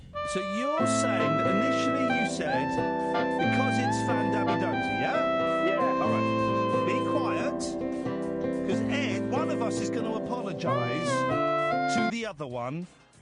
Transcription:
0.16 D5
0.79 A2 C4 E5
1.20 G3 A4 C5 E5
1.45 E3 C4
1.87 G3
2.10 E2 G5
2.48 A5
2.53 C4
2.77 E3 G3
3.14 D5 F5 A5
3.19 C4
3.39 C4 G5
3.43 A2
3.82 G3 A5
4.08 E3 C4
4.47 G3 D5 F5 A5
4.73 E2 G5
5.14 C4 E5
5.40 E3 G3
5.79 C4 C5
6.05 A2 C4
6.48 G3
6.73 E3 C4
7.14 G3
7.39 E2
7.81 C4
8.05 E3 G3
8.44 C4
8.71 A2 C4
9.11 G3
9.36 E3 C4
9.77 G3
9.99 E2
10.66 B2 D5
11.07 C3
11.13 C5
11.30 D3 F4 E5
11.72 C4 F5
11.97 A3 F4

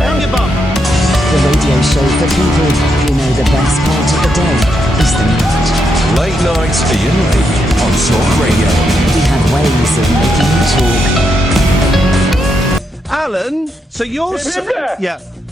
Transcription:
Already playing: F#2
0.00 F#1 E5
0.35 F#1 F#2 C#3 F#3, kick, ride
0.54 muted distorted electric guitar stroke
0.74 C#2 F#2 C#3 F#3 C#5, snare, ride
0.93 C#3 F#3
1.12 C#2 F#2 C#3 F#3 D5, kick, ride
1.32 C#3 F#3
1.51 D2 D3 A3 D4, kick, ride
1.92 D2, kick, ride
2.10 A3 D4
2.29 D2 D3 A3 D4, snare, ride
2.67 D2 D3 A3 D4, ride
2.88 muted distorted electric guitar stroke
3.08 B1, kick, ride
3.46 D3 A3 D4, kick, ride
3.64 muted distorted electric guitar stroke
3.84 D2 D3 A3 D4, snare, ride
4.02 A3 D4
4.22 D2 D3 A3 D4 C#5, kick, ride
4.41 A3 D4
4.61 E1 E2 B2 E3 E5, kick, ride
5.00 E1 F#5, kick, ride
5.19 B2 E3
5.38 E1 E2 B2 E3, snare, ride
5.77 E2 B2 E3, ride
5.97 muted distorted electric guitar stroke
6.16 E1 E5, kick, ride
6.55 E1 E2 B2 E3, kick, ride
6.73 muted distorted electric guitar stroke
6.92 B1 E2 B2 E3, snare, ride
7.12 B2 E3
7.32 B1 E2 B2 E3, kick, ride
7.51 B2 E3
7.70 E1 E2 B2 E3, kick, snare
7.92 snare
8.09 E1, snare
8.29 B2 E3, snare
8.47 E1 E2 B2 E3, snare
8.68 snare
8.87 E1 E2 B2 E3, snare
9.06 muted distorted electric guitar stroke, snare
9.25 D2, kick, snare
9.46 snare
9.63 E2 B2 E3, snare
9.83 muted distorted electric guitar stroke, snare
10.02 E1 E2 B2 E3, snare
10.22 B2 E3, snare
10.40 F1 E2 B2 E3 F#5, snare
10.60 B2 E3, snare
10.78 F#1 F#2 C#3 F#3 F#5, kick, crash
11.16 F#1 C#3 F#3 E5
11.55 F#1 F#2 C#3 F#3, snare, open hi-hat
11.93 F#1 C#3 F#3 C#5
12.32 F#1 F#2 C#3 F#3 C#5, kick, open hi-hat
12.70 F#1 C#3 F#3

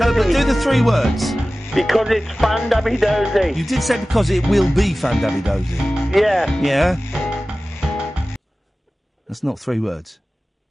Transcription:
Already playing: A#4
0.03 F#1, bombo low, cowbell, high conga, long guiro
0.20 G#4
0.36 A#3 C#4 F#4 A#4, bombo rim, high conga, short guiro
0.54 high timbale, short guiro
0.70 A#1 A#3 C#4 F#4, cowbell, high conga, low timbale, long guiro
0.88 low timbale
1.04 F#1 A#3 C#4 F#4, bombo low, bombo rim, high conga, low conga, low timbale, short guiro
1.20 A#3 C#4 F#4, low conga, low timbale, short guiro
1.38 G#1, bombo low, bombo rim, high conga, high timbale, long guiro
1.71 B3 D#4 G#4, bombo rim, high conga, high timbale, short guiro
1.89 bombo rim, high timbale, short guiro
2.06 D#2, bombo rim, high conga, high timbale, long guiro
2.39 D#2 B3 D#4 G#4, bombo low, bombo rim, high conga, high timbale, short guiro
2.57 bombo rim, high timbale, short guiro
2.74 G#1, bombo low, bombo rim, high conga, high timbale, long guiro
3.07 B3 D#4 G#4, bombo rim, high conga, high timbale, short guiro
3.25 bombo rim, high timbale, short guiro
3.42 D#2, bombo rim, high conga, high timbale, long guiro
3.75 D#2 B3 D#4 A#4, bombo low, bombo rim, high conga, high timbale, short guiro
3.93 bombo rim, high timbale, short guiro
4.09 A#1, bombo low, bombo rim, high conga, high timbale, long guiro
4.43 C#4 E4 A#4, bombo rim, high conga, high timbale, short guiro
4.61 bombo rim, high timbale, short guiro
4.77 E2, bombo rim, high conga, high timbale, long guiro
5.11 E2 C#4 E4 A#4, bombo low, bombo rim, high conga, high timbale, short guiro
5.29 bombo rim, high timbale, short guiro
5.45 A#1, bombo low, bombo rim, high conga, high timbale, long guiro
5.79 C#4 E4 A#4, bombo rim, high conga, high timbale, short guiro
5.96 bombo rim, high timbale, short guiro
6.13 E2, bombo rim, high conga, high timbale, long guiro
6.47 E2 C#4 E4 A#4, bombo low, bombo rim, high conga, high timbale, short guiro
6.64 bombo rim, high timbale, short guiro
6.81 G#1, bombo low, bombo rim, high conga, high timbale, long guiro
7.15 B3 D#4 G#4, bombo rim, high conga, high timbale, short guiro
7.32 bombo rim, high timbale, short guiro
7.49 D#2, bombo rim, high conga, high timbale, long guiro
7.82 D#2 B3 D#4 G#4, bombo low, bombo rim, high conga, high timbale, low timbale, short guiro
7.99 bombo rim, high timbale, short guiro
8.16 G#1, bombo low, bombo rim, high conga, high timbale, long guiro

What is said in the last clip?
No, but do the three words. Because it's fan dabby dozy. You did say because it will be Fandabby Dozy. Yeah. Yeah? That's not three words.